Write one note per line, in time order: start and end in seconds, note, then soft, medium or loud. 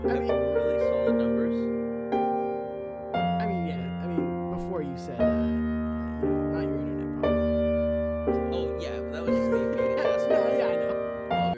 0.00 3.16 D#2 medium
0.00 1.02 A#3 soft
0.00 0.24 C5 medium
0.05 1.02 C4 soft
0.05 1.03 G4 soft
0.29 0.53 D5 medium
0.55 0.78 A#4 medium
0.81 1.04 C5 medium
1.06 2.74 A#2 soft
1.06 2.07 A#4 medium
2.12 3.11 A#3 soft
2.12 3.11 C4 soft
2.12 3.11 G4 soft
2.12 3.11 G5 medium
3.14 4.14 F2 medium
3.14 5.15 F5 medium
4.17 5.16 C4 soft
4.17 5.16 F4 medium
5.19 6.18 D#2 medium
5.19 7.20 D#5 medium
6.22 7.20 D3 soft
6.22 7.20 G4 soft
7.23 8.23 D#2 medium
7.23 9.23 D5 medium
8.27 9.23 A#3 medium
8.27 9.24 C4 medium
8.27 9.24 G4 medium
9.27 10.90 A#2 medium
9.27 9.51 C5 medium
9.52 9.76 A#4 medium
9.78 10.02 C5 medium
10.05 10.28 D5 medium
10.30 11.27 A#3 medium
10.30 11.27 C4 soft
10.30 11.28 G4 medium
10.30 10.77 D#5 medium
11.30 11.54 F2 medium
11.30 11.54 F5 medium